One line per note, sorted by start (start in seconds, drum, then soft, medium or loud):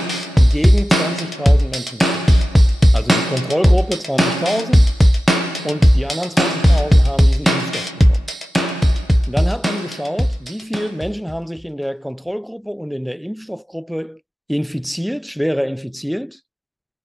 0.09 open hi-hat medium
0.09 tambourine medium
0.23 closed hi-hat soft
0.37 kick loud
0.37 closed hi-hat medium
0.37 tambourine medium
0.51 closed hi-hat soft
0.64 kick loud
0.64 closed hi-hat medium
0.64 tambourine medium
0.78 closed hi-hat medium
0.91 snare loud
0.91 closed hi-hat loud
0.91 tambourine medium
1.19 closed hi-hat medium
1.19 tambourine soft
1.32 closed hi-hat medium
1.46 kick loud
1.46 closed hi-hat medium
1.46 tambourine soft
1.60 closed hi-hat soft
1.73 closed hi-hat medium
1.73 tambourine medium
1.87 closed hi-hat medium
2.00 snare loud
2.00 closed hi-hat loud
2.00 tambourine medium
2.14 closed hi-hat soft
2.28 kick medium
2.28 open hi-hat medium
2.28 tambourine medium
2.41 closed hi-hat medium
2.55 kick loud
2.55 closed hi-hat medium
2.55 tambourine medium
2.69 closed hi-hat soft
2.82 kick loud
2.82 closed hi-hat medium
2.82 tambourine medium
2.96 closed hi-hat medium
3.10 snare loud
3.10 closed hi-hat loud
3.10 tambourine medium
3.37 closed hi-hat medium
3.50 closed hi-hat medium
3.64 kick loud
3.64 closed hi-hat medium
3.64 tambourine soft
3.78 closed hi-hat soft
3.92 closed hi-hat medium
3.92 tambourine medium
4.05 closed hi-hat medium
4.18 snare loud
4.18 closed hi-hat loud
4.18 tambourine medium
4.32 closed hi-hat soft
4.46 open hi-hat medium
4.46 tambourine medium
4.59 closed hi-hat medium
4.73 kick loud
4.73 closed hi-hat medium
4.73 tambourine medium
4.87 closed hi-hat soft
5.00 kick loud
5.00 closed hi-hat medium
5.00 tambourine medium
5.14 closed hi-hat medium
5.28 snare loud
5.28 closed hi-hat medium
5.28 tambourine loud
5.55 closed hi-hat medium
5.55 tambourine soft
5.69 closed hi-hat medium
5.82 kick loud
5.82 closed hi-hat loud
5.82 tambourine soft
6.10 closed hi-hat medium
6.10 tambourine medium
6.23 closed hi-hat medium
6.37 snare loud
6.37 closed hi-hat loud
6.37 tambourine medium
6.51 closed hi-hat soft
6.64 kick loud
6.64 open hi-hat medium
6.64 tambourine medium
6.78 closed hi-hat medium
6.92 kick loud
6.92 closed hi-hat medium
6.92 tambourine medium
7.05 closed hi-hat soft
7.19 kick loud
7.19 closed hi-hat medium
7.19 tambourine medium
7.33 closed hi-hat medium
7.46 snare loud
7.46 closed hi-hat medium
7.46 tambourine loud
7.60 closed hi-hat soft
7.73 open hi-hat medium
7.73 tambourine soft
7.87 closed hi-hat medium
8.01 kick loud
8.01 closed hi-hat medium
8.14 closed hi-hat soft
8.28 closed hi-hat medium
8.28 tambourine medium
8.41 closed hi-hat medium
8.55 snare loud
8.55 closed hi-hat medium
8.55 tambourine medium
8.69 closed hi-hat soft
8.82 kick medium
8.82 closed hi-hat medium
8.82 tambourine medium
8.96 closed hi-hat soft
9.10 kick loud
9.10 closed hi-hat medium
9.10 tambourine medium
9.24 closed hi-hat soft
9.37 kick loud
9.37 closed hi-hat medium
9.37 tambourine medium
9.51 closed hi-hat medium
9.64 snare loud
9.64 closed hi-hat medium
9.64 tambourine loud
9.78 closed hi-hat soft
9.91 closed hi-hat medium
9.91 tambourine soft
10.05 closed hi-hat medium
10.19 kick loud
10.19 closed hi-hat medium
10.19 tambourine soft
10.33 closed hi-hat soft
10.46 closed hi-hat medium
10.46 tambourine medium
10.60 closed hi-hat medium
10.73 snare loud
10.73 closed hi-hat medium
10.73 tambourine medium
10.87 closed hi-hat soft
11.01 kick medium
11.01 closed hi-hat medium
11.01 tambourine medium
11.14 closed hi-hat soft
11.28 kick loud
11.28 closed hi-hat medium
11.28 tambourine medium
11.42 closed hi-hat soft
11.55 kick medium
11.55 closed hi-hat medium
11.55 tambourine medium
11.69 closed hi-hat medium
11.82 snare loud
11.82 closed hi-hat medium
11.82 tambourine medium
11.96 closed hi-hat soft
12.10 closed hi-hat medium
12.23 kick medium
12.23 closed hi-hat medium